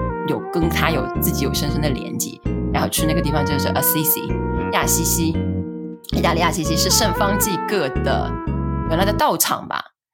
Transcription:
Already playing: F3 A#3 D#4 G4 C5
0.10 A#4
0.37 G4
0.62 D#2 F3 A#3 D#4 A#4
0.88 A#1 F4
1.15 D2 F3 A#3 D#4 F4 G4
1.55 A#1
1.68 A#1 F3 A#3 D#4 A#4
2.45 B1 F3 A#3 D#4 G#4
2.72 F#2
2.97 A#1 F3 A#3 D#4 G#4 C#5
3.24 A#4
3.38 F#2
3.51 F#2 F3 A#3 D#4 A#4
3.75 B4
4.01 A#4
4.28 B1 A#3 D#4 F4 F#4 A#4
4.56 F#2
4.81 A#1 A#3 D#4 F4 F#4
5.21 F#2
5.34 F#2 F3 A#3 D#4 A#4
6.12 D2 F#3 B3 E4 G#4
6.39 A1
6.64 C#2 F#3 B3 E4 A4 C#5
6.91 A4
7.03 A1
7.16 A1 F#3 B3 E4 G#4 B4
7.43 A4
7.70 F#4
7.95 D2 F#3 B3 E4 G#4
8.21 A1 E4
8.47 C#2 F#3 B3 E4 G#4
8.86 A1
9.00 A1 F#3 B3 E4 G#4

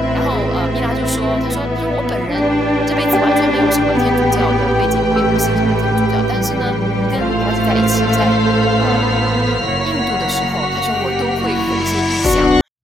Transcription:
Already playing: A1 C4 E4 B4 E5 B5 C6 F#6
0.33 G#4
1.51 B3
2.32 A1 D4 G4 B4 G5
3.12 G4 G5
3.94 B3
4.75 A3
5.16 E6
6.37 G3
7.19 A1 A3 F4 A4 C5 F5 F6
8.03 B6
8.84 B3
9.67 F#1 A#3 E4 C#5 F#5, cymbal swell
10.10 F#5
10.52 F#4
10.96 G4
11.40 E4 F#4
11.81 E4
12.23 B1 B2 B3 D4 F#4 D5 F#5 C#6 B6 C7, impact

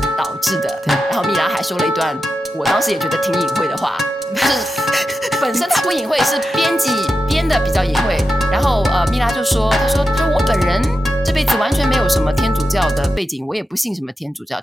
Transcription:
Already playing: C#5
0.03 A4, closed hi-hat
0.25 closed hi-hat
0.46 C#5, closed hi-hat
0.69 closed hi-hat
0.90 C#5, clap, closed hi-hat
1.13 closed hi-hat
1.24 A4
1.35 C#5, closed hi-hat
1.57 closed hi-hat
1.79 A4, closed hi-hat
2.01 closed hi-hat
2.23 C#5, closed hi-hat
2.45 closed hi-hat
2.67 C#5, clap, closed hi-hat
2.89 closed hi-hat
3.00 A4
3.11 C#5, closed hi-hat
3.33 A4, closed hi-hat
3.41 closed hi-hat
3.48 closed hi-hat
3.56 A4, closed hi-hat
3.78 closed hi-hat
3.99 C#5, closed hi-hat
4.22 closed hi-hat
4.44 C#5, clap, closed hi-hat
4.66 closed hi-hat
4.78 A4
4.87 C#5, closed hi-hat
5.10 closed hi-hat
5.32 A4, closed hi-hat
5.54 closed hi-hat
5.76 C#5, closed hi-hat
5.84 closed hi-hat
5.91 closed hi-hat
5.98 closed hi-hat
6.20 C#5, clap, closed hi-hat
6.42 closed hi-hat
6.54 A4
6.64 C#5, closed hi-hat
6.87 A4, closed hi-hat, open hi-hat
6.92 closed hi-hat
6.98 closed hi-hat
7.03 closed hi-hat
7.09 F#1 A4, closed hi-hat
7.31 F#1, closed hi-hat
7.53 C#5, closed hi-hat
7.75 F#1, closed hi-hat
7.97 E1 C#5, clap, closed hi-hat
8.19 F#1, closed hi-hat
8.29 A4
8.41 C#5, closed hi-hat
8.52 C#2
8.63 F#1, closed hi-hat
8.85 F#1 A4, closed hi-hat
9.07 F#1, closed hi-hat
9.29 C#5, closed hi-hat
9.51 F#1, closed hi-hat
9.73 C#5, clap, closed hi-hat
9.95 F#1, closed hi-hat
10.06 A4
10.17 C#5, closed hi-hat
10.39 F#1 A4, closed hi-hat
10.47 closed hi-hat
10.54 closed hi-hat
10.61 F#1 A4, closed hi-hat
10.83 F#1, closed hi-hat
11.05 C#5, closed hi-hat
11.28 F#1, closed hi-hat
11.50 C#5, clap, closed hi-hat
11.72 F#1, closed hi-hat
11.83 A4
11.93 C#5, closed hi-hat
12.16 F#1, closed hi-hat
12.38 F#1 A4, closed hi-hat
12.60 closed hi-hat
12.82 C#5, closed hi-hat
12.89 closed hi-hat
12.97 closed hi-hat
13.04 F#1, closed hi-hat

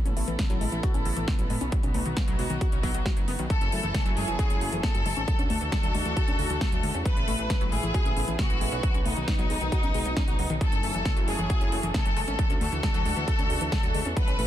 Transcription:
Already playing: B3 E4 A4
0.06 A1 C#4, closed hi-hat
0.17 A1 A3, open hi-hat
0.28 A1 E3, closed hi-hat
0.39 C#3, kick, snare, closed hi-hat
0.50 A1 F#3, closed hi-hat
0.61 A1 G#3, open hi-hat
0.72 A1 E3, closed hi-hat
0.83 F#4, kick, closed hi-hat
0.94 A1 C#4, closed hi-hat
1.05 A1 C#3, open hi-hat
1.17 A1 E3, closed hi-hat
1.28 C#3, kick, snare, closed hi-hat
1.39 A1 F#3, closed hi-hat
1.50 A1 G#3, open hi-hat
1.61 B1 C#4, closed hi-hat
1.72 F#3 D#4 F#4, kick, closed hi-hat
1.83 B1 C#4, closed hi-hat
1.94 B1 A3, open hi-hat
2.06 B1 D#3, closed hi-hat
2.17 C#3, kick, snare, closed hi-hat
2.28 B1 F#3, closed hi-hat
2.39 B1 G#3, open hi-hat
2.50 B1 D#3, closed hi-hat
2.61 F#4, kick, closed hi-hat
2.72 B1 C#4, closed hi-hat
2.83 B1 F#3, kick, open hi-hat
2.94 B1 F#3, closed hi-hat
3.06 F#4, kick, snare, closed hi-hat
3.17 F#1 F#3, closed hi-hat
3.28 F#1 B3, open hi-hat
3.39 B1 D#3, closed hi-hat
3.50 F#3 A3 C#4 E4 A4 G#5, kick, closed hi-hat
3.61 F#1 C#4, closed hi-hat
3.72 F#1 A3, open hi-hat
3.83 F#1 E3, closed hi-hat
3.95 C#3, kick, snare, closed hi-hat
4.06 F#1 F#3, closed hi-hat
4.17 F#1 G#3 G#4, open hi-hat
4.28 F#1 E3, closed hi-hat
4.39 F#4, kick, closed hi-hat
4.50 F#1 C#4, closed hi-hat
4.61 F#1 C#3, open hi-hat
4.72 F#1 E3, closed hi-hat
4.83 C#3 A4, kick, snare, closed hi-hat
4.95 F#1 F#3, closed hi-hat
5.06 F#1 G#3, open hi-hat
5.17 G#1 C#4, closed hi-hat
5.28 F#3 A3 D4 F#4, kick, closed hi-hat
5.39 D2 C#4, closed hi-hat
5.50 D2 A3 A4, open hi-hat
5.61 D2 E3, closed hi-hat
5.72 C#3, kick, snare, closed hi-hat
5.83 D2 F#3, closed hi-hat
5.94 D2 G#3, open hi-hat
6.06 D2 E3, closed hi-hat
6.17 F#4, kick, closed hi-hat
6.28 D2 C#4, closed hi-hat
6.39 D2 C#3, open hi-hat
6.50 D2 E3, closed hi-hat
6.61 C#3, kick, snare, closed hi-hat
6.72 D2 F#3, closed hi-hat
6.83 D2 G#3, open hi-hat
6.94 E2 C#4, closed hi-hat
7.05 F#3 B3 E4 B4, kick, closed hi-hat
7.17 A1 C#4, closed hi-hat
7.28 A1 A3, open hi-hat
7.39 A1 E3, closed hi-hat
7.50 C#3, kick, snare, closed hi-hat
7.61 A1 F#3, closed hi-hat
7.72 A1 G#3 G#4, open hi-hat
7.83 A1 E3, closed hi-hat
7.94 F#4, kick, closed hi-hat
8.06 A1 C#4, closed hi-hat
8.17 A1 C#3, open hi-hat
8.28 A1 E3, closed hi-hat
8.39 C#3 F#4, kick, snare, closed hi-hat
8.50 A1 F#3, closed hi-hat
8.61 A1 G#3, open hi-hat
8.72 B1 C#4, closed hi-hat
8.83 F#3 D#4, kick, closed hi-hat
8.94 B1 C#4, closed hi-hat
9.05 B1 A3 D#4, open hi-hat
9.17 B1 D#3, closed hi-hat
9.28 C#3, kick, snare, closed hi-hat
9.39 B1 F#3, closed hi-hat
9.50 B1 G#3, open hi-hat
9.61 B1 D#3, closed hi-hat
9.72 F#4, kick, closed hi-hat
9.83 B1 C#4, closed hi-hat
9.94 B1 G#3, open hi-hat
10.05 B1 F#3, closed hi-hat
10.17 C#4, kick, snare, closed hi-hat
10.28 B1 F#4, closed hi-hat
10.39 C#2 F#3, open hi-hat
10.50 B1 D#3, closed hi-hat
10.61 F#3 A3 C#4 E4 A4 G#5, kick, closed hi-hat
10.72 F#1 C#4, closed hi-hat
10.83 F#1 A3, open hi-hat
10.94 F#1 E3, closed hi-hat
11.05 C#3, kick, snare, closed hi-hat
11.17 F#1 F#3, closed hi-hat
11.28 F#1 G#3 G#4, open hi-hat
11.39 F#1 E3, closed hi-hat
11.50 F#4, kick, closed hi-hat
11.61 F#1 C#4, closed hi-hat
11.72 F#1 C#3, open hi-hat
11.83 F#1 E3, closed hi-hat
11.94 C#3 A4, kick, snare, closed hi-hat
12.06 F#1 F#3, closed hi-hat
12.17 F#1 G#3, open hi-hat
12.28 G#1 C#4, closed hi-hat
12.39 F#3 A3 D4 F#4, kick, closed hi-hat
12.50 D2 C#4, closed hi-hat
12.61 D2 A3 A4, open hi-hat
12.72 D2 E3, closed hi-hat
12.83 C#3, kick, snare, closed hi-hat
12.94 D2 F#3, closed hi-hat
13.05 D2 G#3, open hi-hat
13.17 D2 E3, closed hi-hat
13.28 F#4, kick, closed hi-hat
13.39 D2 C#4, closed hi-hat
13.50 D2 C#3, open hi-hat
13.61 D2 E3, closed hi-hat
13.72 C#3, kick, snare, closed hi-hat
13.83 D2 F#3, closed hi-hat
13.94 D2 G#3, open hi-hat
14.06 E2 C#4, closed hi-hat
14.17 F#3 B3 E4 B4, kick, closed hi-hat
14.28 A1 C#4, closed hi-hat
14.39 A1 A3, open hi-hat

